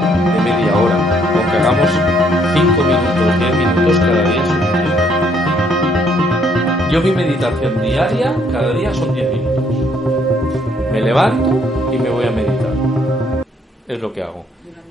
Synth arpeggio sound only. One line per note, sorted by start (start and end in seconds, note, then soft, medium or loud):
0.02 0.12 D#3 medium
0.14 0.24 F2 medium
0.26 0.33 F3 medium
0.38 0.42 F3 loud
0.50 0.60 F3 medium
0.63 0.72 D#3 medium
0.75 0.78 G#2 medium
0.87 0.91 F3 loud
0.99 1.09 D#3 medium
1.11 1.21 F2 medium
1.23 1.29 F3 medium
1.35 1.39 F3 loud
1.47 1.57 F3 medium
1.59 1.69 D#3 medium
1.71 1.75 G#2 medium
1.83 1.87 F3 loud
1.95 2.05 D#3 medium
2.08 2.17 F2 medium
2.20 2.26 F3 medium
2.32 2.36 F3 loud
2.44 2.54 F3 medium
2.56 2.66 D#3 medium
2.68 2.72 G#2 medium
2.80 2.84 F3 loud
2.92 3.02 D#3 medium
3.04 3.14 F2 medium
3.16 3.23 F3 medium
3.28 3.32 F3 loud
3.40 3.50 F3 medium
3.53 3.62 D#3 medium
3.65 3.69 G#2 medium
3.77 3.81 F3 loud
3.89 3.99 D#3 medium
4.01 4.11 F2 medium
4.13 4.20 F3 medium
4.25 4.29 F3 medium
4.37 4.47 F3 medium
4.49 4.59 D#3 medium
4.62 4.66 G#2 medium
4.74 4.78 F3 loud
4.86 4.96 D#3 medium
4.98 5.08 F2 medium
5.10 5.16 F3 medium
5.22 5.26 F3 loud
5.34 5.44 F3 medium
5.46 5.56 D#3 medium
5.58 5.62 G#2 medium
5.70 5.74 F3 loud
5.82 5.92 D#3 medium
5.95 6.04 F2 medium
6.07 6.13 F3 medium
6.19 6.29 D#3 medium
6.31 6.38 A#2 medium
6.43 6.50 C4 medium
6.55 6.59 A#2 medium
6.67 6.74 F3 medium
6.79 6.86 F2 medium
6.91 7.01 C2 medium
7.03 7.10 C3 medium
7.15 7.19 C3 medium
7.28 7.37 C3 medium
7.40 7.50 A#2 medium
7.52 7.56 D#2 medium
7.64 7.68 C3 loud
7.76 7.86 A#2 medium
7.88 7.98 C2 medium
8.00 8.07 C3 medium
8.12 8.16 C3 medium
8.24 8.34 C3 medium
8.36 8.46 A#2 medium
8.49 8.53 D#2 medium
8.61 8.65 C3 medium
8.73 8.83 A#2 medium
8.85 8.95 C2 medium
8.97 9.04 C3 medium
9.09 9.13 C3 medium
9.21 9.31 C3 medium
9.33 9.43 A#2 medium
9.45 9.49 D#2 medium
9.57 9.61 C3 medium
9.70 9.79 A#2 medium
9.82 9.92 C2 medium
9.94 10.00 C3 medium
10.06 10.10 C3 medium
10.18 10.28 C3 medium
10.30 10.40 A#2 medium
10.42 10.46 D#2 medium
10.54 10.58 C3 loud
10.67 10.76 A#2 medium
10.79 10.88 C2 medium
10.91 10.97 C3 medium
11.03 11.07 C3 medium
11.15 11.25 C3 medium
11.27 11.37 A#2 medium
11.39 11.43 D#2 medium
11.51 11.55 C3 loud
11.63 11.73 A#2 medium
11.75 11.85 C2 medium
11.87 11.94 C3 medium
12.00 12.03 C3 medium
12.12 12.21 C3 medium
12.24 12.34 A#2 medium
12.36 12.40 D#2 medium
12.48 12.52 C3 loud
12.60 12.70 A#2 medium
12.72 12.82 C2 medium
12.84 12.91 C3 medium
12.96 13.00 C3 medium
13.08 13.18 C3 medium
13.20 13.30 A#2 medium
13.32 13.36 D#2 medium